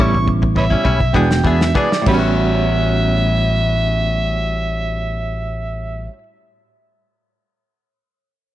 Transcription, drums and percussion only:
0.00 kick
0.14 kick
0.28 kick
0.43 kick
0.56 kick
0.71 kick
0.85 kick
1.01 kick
1.14 kick
1.31 snare
1.45 kick
1.61 snare
1.75 kick
1.92 snare
2.06 kick, crash

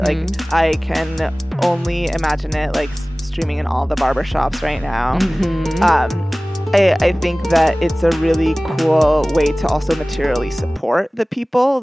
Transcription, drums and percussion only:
0.06 closed hi-hat
0.28 closed hi-hat, open hi-hat
0.34 closed hi-hat
0.39 snare, clap, closed hi-hat
0.45 closed hi-hat
0.51 closed hi-hat
0.73 closed hi-hat
0.95 snare, clap, closed hi-hat
1.18 closed hi-hat
1.40 closed hi-hat
1.63 snare, clap, closed hi-hat
1.85 closed hi-hat
2.07 closed hi-hat
2.13 closed hi-hat
2.18 closed hi-hat
2.24 closed hi-hat
2.30 closed hi-hat
2.52 closed hi-hat
2.75 snare, clap, closed hi-hat
2.97 closed hi-hat
3.19 closed hi-hat
3.42 closed hi-hat
3.98 snare, clap
4.54 snare, clap
5.21 snare, clap
5.43 closed hi-hat
5.66 closed hi-hat
5.71 closed hi-hat
5.77 closed hi-hat
5.82 closed hi-hat
5.88 closed hi-hat
6.10 closed hi-hat
6.33 snare, clap, closed hi-hat
6.55 closed hi-hat
6.77 closed hi-hat
7.00 closed hi-hat
7.22 closed hi-hat
7.45 closed hi-hat, open hi-hat
7.50 closed hi-hat
7.56 snare, clap, closed hi-hat
7.62 closed hi-hat
7.67 closed hi-hat
7.90 closed hi-hat
8.12 snare, clap, closed hi-hat
8.34 closed hi-hat
8.56 closed hi-hat
8.79 snare, clap, closed hi-hat
9.01 closed hi-hat
9.24 closed hi-hat
9.29 closed hi-hat
9.35 closed hi-hat
9.41 closed hi-hat
9.46 closed hi-hat
9.69 closed hi-hat
9.91 snare, clap, closed hi-hat
10.13 closed hi-hat
10.36 closed hi-hat
10.58 closed hi-hat

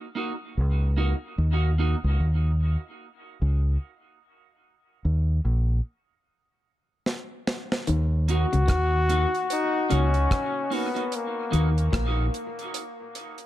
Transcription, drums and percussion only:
7.06 snare
7.47 snare
7.72 snare
7.87 closed hi-hat
8.29 closed hi-hat
8.53 closed hi-hat
8.68 kick, cross-stick, closed hi-hat
9.10 closed hi-hat
9.35 closed hi-hat
9.50 closed hi-hat
9.91 closed hi-hat
10.14 closed hi-hat
10.31 kick, cross-stick, closed hi-hat
10.72 open hi-hat
10.96 closed hi-hat
11.12 closed hi-hat
11.53 closed hi-hat
11.78 closed hi-hat
11.93 kick, cross-stick, closed hi-hat
12.34 closed hi-hat
12.59 closed hi-hat
12.74 closed hi-hat
13.15 closed hi-hat
13.38 closed hi-hat

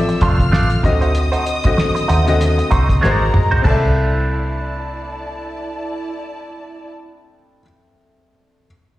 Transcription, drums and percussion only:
0.09 closed hi-hat
0.21 kick, closed hi-hat
0.40 kick, closed hi-hat
0.53 snare
0.70 closed hi-hat
0.84 kick, closed hi-hat
1.02 closed hi-hat
1.15 closed hi-hat
1.33 closed hi-hat
1.46 closed hi-hat
1.64 kick, closed hi-hat
1.78 snare
1.96 closed hi-hat
2.09 closed hi-hat
2.27 closed hi-hat
2.41 closed hi-hat
2.59 closed hi-hat
2.71 kick, closed hi-hat
2.89 kick, closed hi-hat
3.03 snare
3.34 mid tom
3.52 floor tom
3.65 kick, floor tom, crash

